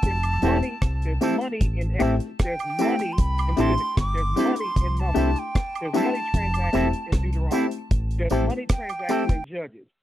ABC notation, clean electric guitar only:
X:1
M:4/4
L:1/8
Q:1/4=76
K:Flyd
V:1 name="Clean electric guitar"
z [CEA] z [CEA] z [CEA] z [CEA] | z [CEA] z [CEA] z [CEA] z [CEA] | z [CEA] z [CEA] z [CEA] z [CEA] |]